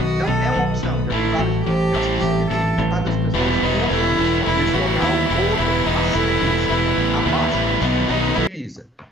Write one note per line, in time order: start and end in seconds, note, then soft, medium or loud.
0.00 0.21 B1 medium
0.00 0.25 B2 medium
0.00 0.27 B2 medium
0.00 0.25 D#3 medium
0.00 0.83 D#3 medium
0.00 0.54 F#3 medium
0.00 0.82 B3 medium
0.00 0.28 F#4 loud
0.00 1.07 B4 medium
0.00 0.56 D#5 medium
0.00 1.08 F#5 medium
0.00 1.08 D#6 medium
0.27 0.50 B1 medium
0.27 0.53 B2 medium
0.27 0.53 D#3 medium
0.27 1.11 D#4 medium
0.27 0.55 A4 loud
0.54 0.78 B1 loud
0.54 0.80 B2 medium
0.54 0.80 D#3 loud
0.54 1.11 F#3 medium
0.54 1.11 B4 medium
0.83 1.05 B1 medium
0.83 1.08 B2 medium
0.83 1.09 D#3 medium
0.83 1.11 B3 medium
1.10 1.34 A1 medium
1.10 1.37 A2 medium
1.10 2.51 A2 medium
1.10 1.37 E3 medium
1.10 1.38 A3 medium
1.10 1.40 E4 medium
1.10 3.32 A4 medium
1.10 1.67 A4 medium
1.10 3.33 G5 medium
1.10 3.32 A5 medium
1.38 1.61 A1 medium
1.38 1.65 A2 medium
1.38 1.65 E3 medium
1.38 1.93 G3 medium
1.38 1.64 F#4 medium
1.64 1.89 A1 medium
1.64 1.92 A2 medium
1.64 3.07 E3 medium
1.64 1.92 E3 medium
1.64 2.18 G4 loud
1.64 2.23 C5 medium
1.94 2.17 A1 loud
1.94 2.21 A2 medium
1.94 2.21 E3 medium
1.94 2.77 G3 medium
1.94 2.21 A3 loud
2.19 2.45 A1 loud
2.19 2.48 A2 medium
2.19 2.48 E3 medium
2.19 3.05 C4 medium
2.19 2.47 G4 loud
2.19 2.79 E5 medium
2.50 2.73 A1 medium
2.50 2.76 A2 medium
2.50 2.76 E3 medium
2.50 3.35 E4 medium
2.50 2.77 A4 loud
2.78 3.00 A1 loud
2.78 3.04 A2 medium
2.78 3.04 E3 medium
2.78 3.35 G3 medium
2.78 3.33 B4 medium
3.06 3.29 A1 medium
3.06 3.32 A2 medium
3.06 3.32 E3 medium
3.06 3.35 C4 medium
3.34 3.56 E1 medium
3.34 3.62 E3 loud
3.34 3.62 G3 medium
3.34 3.63 B3 loud
3.34 3.66 B3 loud
3.34 3.63 E4 loud
3.34 8.47 B4 medium
3.34 3.91 B4 loud
3.34 7.77 G5 medium
3.34 7.78 E6 medium
3.62 3.84 E1 medium
3.62 3.90 E3 medium
3.62 3.90 G3 medium
3.62 3.90 B3 medium
3.62 3.90 D#4 loud
3.62 3.91 E4 medium
3.90 4.12 E1 loud
3.90 4.17 E3 medium
3.90 4.18 G3 loud
3.90 4.18 B3 loud
3.90 4.43 E4 loud
3.90 4.19 E4 loud
3.90 4.47 A4 medium
4.17 4.41 E1 medium
4.17 4.45 E3 medium
4.17 4.45 G3 loud
4.17 4.46 B3 loud
4.17 4.46 E4 loud
4.46 4.69 E1 medium
4.46 4.72 E3 loud
4.46 4.72 G3 loud
4.46 4.74 B3 loud
4.46 4.75 E4 loud
4.46 4.73 E4 loud
4.46 5.02 B4 medium
4.73 4.96 A1 medium
4.73 4.99 E3 medium
4.73 5.00 G3 medium
4.73 5.02 B3 loud
4.73 5.01 E4 loud
4.73 5.01 F#4 loud
5.01 5.24 D#2 loud
5.01 5.28 E3 loud
5.01 5.29 G3 medium
5.01 5.30 B3 loud
5.01 5.28 E4 loud
5.01 5.30 E4 loud
5.01 5.58 E5 medium
5.29 5.52 E1 medium
5.29 5.56 E3 medium
5.29 5.57 G3 medium
5.29 5.58 B3 medium
5.29 5.55 E4 loud
5.29 5.58 E4 loud
5.57 5.81 E1 loud
5.57 5.84 E3 loud
5.57 5.84 G3 medium
5.57 5.86 B3 loud
5.57 5.87 E4 loud
5.57 5.86 E4 loud
5.57 6.15 B4 medium
5.85 6.08 E1 medium
5.85 6.12 E3 medium
5.85 6.12 G3 loud
5.85 6.14 B3 medium
5.85 6.15 D#4 loud
5.85 6.13 E4 medium
6.13 6.36 E1 loud
6.13 6.40 E3 medium
6.13 6.40 G3 medium
6.13 6.42 B3 loud
6.13 6.68 E4 loud
6.13 6.41 E4 loud
6.13 6.70 A4 loud
6.41 6.64 E1 loud
6.41 6.68 E3 loud
6.41 6.68 G3 medium
6.41 6.68 B3 medium
6.41 6.69 E4 loud
6.69 6.92 E1 medium
6.69 6.96 E3 loud
6.69 6.96 G3 loud
6.69 6.97 B3 loud
6.69 7.21 E4 loud
6.69 6.97 E4 loud
6.69 7.26 B4 medium
6.97 7.19 A1 medium
6.97 7.24 E3 medium
6.97 7.25 G3 medium
6.97 7.25 B3 loud
6.97 7.26 E4 loud
7.25 7.48 D#2 loud
7.25 7.52 E3 loud
7.25 7.52 G3 loud
7.25 7.53 B3 loud
7.25 7.53 E4 loud
7.25 7.82 E5 medium
7.53 7.76 A1 medium
7.53 7.80 E3 medium
7.53 7.80 G3 loud
7.53 7.80 B3 medium
7.53 7.80 E4 medium
7.80 8.03 B1 loud
7.80 8.07 B2 loud
7.80 8.08 D#3 loud
7.80 8.08 F#3 loud
7.80 8.11 B3 loud
7.80 8.08 B3 loud
7.80 8.09 D#4 loud
7.80 8.37 B4 medium
7.80 8.47 F#5 medium
7.80 8.47 D#6 medium
8.08 8.31 B1 medium
8.08 8.34 B2 medium
8.08 8.35 D#3 medium
8.08 8.35 F#3 loud
8.08 8.35 B3 medium
8.08 8.36 D#4 medium
8.08 8.38 D#4 loud
8.35 8.47 B1 loud
8.35 8.47 B2 medium
8.35 8.47 D#3 medium
8.35 8.47 F#3 loud
8.35 8.47 B3 loud
8.35 8.47 D#4 loud
8.35 8.47 E4 loud
8.35 8.47 A4 loud